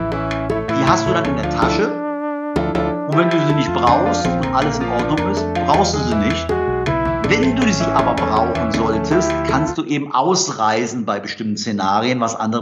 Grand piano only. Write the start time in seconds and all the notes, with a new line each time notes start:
0.12 E3 E4 E5
0.49 A3 A4 C#5
0.68 E3 E4 E5
1.06 A3 A4 C#5
1.43 F3 F4 F5
1.62 E4 F4 A4
2.56 E4 F4 A4
2.75 E4 F4 A4
3.12 F3 G4 E5
3.49 A3 A4 A5
3.87 C4 C5 C6
4.06 F3 F4 F5
4.43 A#3 A#4 A#5
4.81 F3 F4 F5
5.18 A#3 A#4 A#5
5.37 A3 A4 A5
5.55 F3 F4 F5
5.93 G#3 G#4 G#5
6.12 E3 E4 E5
6.49 G#3 G#4 G#5
6.87 B3 B4 B5
7.05 E3 E4 E5
7.43 A3 A4 A5
7.80 E3 E4 E5
8.18 A3 A4 A5
8.36 G3 G4 G5
8.55 E3 E4 E5
8.92 A3 A4 A5
9.11 F3 G4 E5
9.49 A3 A4 A5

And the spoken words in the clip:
Die hast du dann in der Tasche und wenn du sie nicht brauchst und alles in Ordnung ist, brauchst du sie nicht wenn du sie aber brauchen solltest, kannst du eben ausreisen bei bestimmten Szenarien, was andere